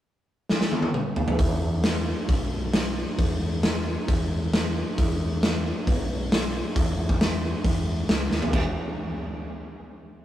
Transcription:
0.49 snare
0.61 snare
0.72 high tom
0.82 high tom
0.94 mid tom
1.16 floor tom
1.28 floor tom
1.38 fingered electric bass E2, kick, open hi-hat
1.84 snare, open hi-hat
2.28 fingered electric bass B1, kick, open hi-hat
2.73 snare, open hi-hat
3.18 fingered electric bass E2, kick, open hi-hat
3.39 fingered electric bass E2
3.63 snare, open hi-hat
4.08 fingered electric bass E2, kick, open hi-hat
4.53 snare, open hi-hat
4.98 fingered electric bass E2, kick, open hi-hat
5.43 snare, open hi-hat
5.87 fingered electric bass B1, kick, open hi-hat
6.32 snare, open hi-hat
6.75 fingered electric bass E2, kick, open hi-hat
6.97 fingered electric bass E2
7.09 kick
7.21 snare, open hi-hat
7.64 fingered electric bass E2, kick, open hi-hat
8.07 fingered electric bass C#2, snare, open hi-hat
8.30 fingered electric bass D#2, snare
8.42 floor tom
8.53 fingered electric bass E1, kick, floor tom, crash

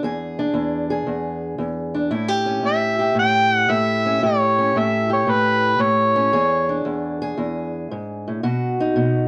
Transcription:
0.03 steel-string acoustic guitar E2 G#4
0.39 steel-string acoustic guitar D4
0.54 steel-string acoustic guitar E2
0.90 steel-string acoustic guitar G#4
1.07 steel-string acoustic guitar E2
1.58 steel-string acoustic guitar E2
1.94 steel-string acoustic guitar D4
2.11 steel-string acoustic guitar A2 E4
2.28 steel-string acoustic guitar G4
2.46 steel-string acoustic guitar C#4
2.63 steel-string acoustic guitar A2, harmonica E5
2.99 steel-string acoustic guitar G4
3.15 steel-string acoustic guitar A2
3.19 harmonica G5
3.54 harmonica F#5
3.69 steel-string acoustic guitar A2, harmonica E5
4.06 steel-string acoustic guitar C#4
4.23 steel-string acoustic guitar A2 G4, harmonica C#5
4.58 steel-string acoustic guitar C#4
4.76 steel-string acoustic guitar A2, harmonica E5
5.10 steel-string acoustic guitar G4, harmonica C#5
5.27 steel-string acoustic guitar A2
5.31 harmonica B4
5.79 steel-string acoustic guitar A2, harmonica C#5
6.16 steel-string acoustic guitar C#4
6.33 steel-string acoustic guitar E2 G#4
6.69 steel-string acoustic guitar D4
6.85 steel-string acoustic guitar E2
7.22 steel-string acoustic guitar G#4
7.38 steel-string acoustic guitar E2
7.91 steel-string acoustic guitar G#2
8.28 steel-string acoustic guitar A2
8.43 steel-string acoustic guitar B2 F#4
8.80 steel-string acoustic guitar D#4
8.96 steel-string acoustic guitar B2

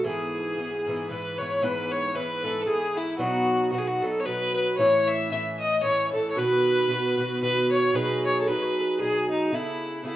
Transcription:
0.03 bouzouki G#2 E3 B3 E4, accordion G#4, fiddle G#4
0.39 accordion G#4 A4
0.56 bouzouki G#2 E3 B3 E4
0.74 accordion F#4 G#4
0.86 bouzouki G#2 E3 B3 E4
1.09 bouzouki G#2 E3 B3 E4, fiddle B4, accordion B4
1.38 bouzouki G#2 E3 B3 E4, fiddle C#5, accordion C#5
1.62 bouzouki G#2 E3 B3 E4, fiddle B4, accordion B4
1.92 fiddle C#5, accordion C#5
2.08 fiddle C#5
2.14 bouzouki G#2 E3 B3 E4, fiddle B4, accordion B4
2.43 bouzouki G#2 E3 B3 E4, accordion A4
2.62 fiddle A4
2.66 bouzouki G#2 E3 B3 E4, accordion G#4, fiddle G#4
2.95 accordion E4, fiddle E4
3.18 bouzouki B2 F#3 B3 D#4, fiddle F#4, accordion F#4
3.70 bouzouki B2 F#3 B3, accordion F#4, fiddle F#4
3.74 bouzouki D#4
3.78 fiddle G#4
3.85 accordion F#4, fiddle F#4
4.01 bouzouki B2 F#3 B3 D#4, accordion A4, fiddle A4
4.20 fiddle C#5
4.25 bouzouki B2 F#3 B3 D#4, fiddle B4, accordion B4
4.55 accordion B4, fiddle B4
4.78 bouzouki A2 E3 C#4 E4, fiddle C#5, accordion C#5
5.08 fiddle E5, accordion E5
5.30 bouzouki A2 E3 C#4 E4, fiddle E5, accordion E5
5.60 fiddle D#5, accordion D#5
5.82 bouzouki A2 E3 C#4 E4, accordion C#5, fiddle C#5
6.12 bouzouki A2 E3 C#4 E4, fiddle A4, accordion A4
6.31 fiddle C#5
6.36 bouzouki B2 D#3 B3 F#4, accordion B4, fiddle B4
6.88 bouzouki B2 D#3 B3 F#4
7.17 bouzouki B2 D#3 B3 F#4
7.41 bouzouki B2 D#3 B3 F#4, accordion B4, fiddle B4
7.71 accordion C#5, fiddle C#5
7.93 bouzouki B2 F#3 D#4 G#4, accordion B4, fiddle B4
8.23 accordion C#5, fiddle C#5
8.41 fiddle A4
8.46 bouzouki B2 F#3 D#4 G#4, accordion B4, fiddle B4
8.61 accordion B4 C#5
8.80 accordion A4 B4
8.98 bouzouki B2 F#3 D#4 G#4, accordion G#4, fiddle G#4
9.28 accordion D#4, fiddle D#4
9.51 bouzouki C#3 B3 E4 A4, accordion E4, fiddle E4
10.03 bouzouki C#3 B3 E4 A4, accordion E4, fiddle E4

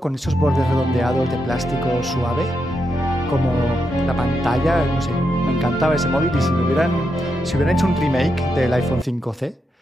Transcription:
0.24 double bass section F1, timpani F2, cello section F2, harp F3, flute section A5
0.45 viola section C4, violin section E4 G4, harp C5
0.67 harp E4
0.85 double bass section F1, cello section F2, harp C5, flute section G5
1.06 viola section C4, violin section E4 G4, harp E4
1.29 harp G4
1.48 double bass section F1, cello section F2, harp F3, viola section C4, violin section F4 A4, flute section F5
1.67 viola section C4, violin section F4 A4, harp C5
1.90 harp F4
2.08 double bass section F1, cello section F2, harp C5, flute section C6
2.29 viola section C4, violin section F4 A4, harp F4
2.51 harp A4
2.70 double bass section F1, cello section F2, harp F3, flute section G5
2.90 viola section D4, violin section F4 A#4, harp D5
3.11 harp F4
3.29 double bass section F1, cello section F2, harp D5, flute section F5
3.50 viola section D4, harp F4, violin section F4 A#4
3.71 harp A#4
3.88 double bass section F1, cello section F2, harp F3, viola section C#4, violin section F4 G#4, flute section C#5
4.10 viola section C#4, violin section F4 G#4, harp C#5
4.32 harp F4
4.50 double bass section F1, cello section F2, harp C#5, flute section C#6
4.71 viola section C#4, harp F4, violin section F4 G#4
4.92 harp G#4
5.11 double bass section F1, cello section F2, harp F3, flute section C6
5.32 viola section A3, violin section F4 C5, harp A4
5.53 harp F4
5.71 double bass section F1, cello section F2, harp A4, flute section F6
5.93 viola section A3, violin section F4 C5, harp F4
6.14 harp C5
6.32 double bass section F1, cello section F2, timpani F2, harp F3, viola section G3, violin section E4 C5, flute section D6
6.53 viola section G3, violin section E4 C5, harp G4
6.73 harp E4
6.92 double bass section F1, cello section F2, harp G4, flute section C6
7.13 viola section G3, violin section E4 C5, harp E4
7.33 harp C5
7.52 double bass section F1, cello section F2, timpani F2, harp F3, flute section A5
7.73 viola section A3, violin section F4 D5, harp A4
7.95 harp F4
8.13 double bass section F1, cello section F2, harp A4, flute section G5
8.34 viola section A3, harp F4, violin section F4 D5
8.55 harp D5
8.74 double bass section F1, cello section F2, harp F3, viola section A3, violin section F4 C5, flute section F5
8.95 viola section A3, violin section F4 C5, harp A4

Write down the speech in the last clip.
con esos bordes redondeados de plástico suave, como la pantalla, no sé, me encantaba ese móvil y si lo hubieran, si hubieran hecho un remake del iPhone 5C,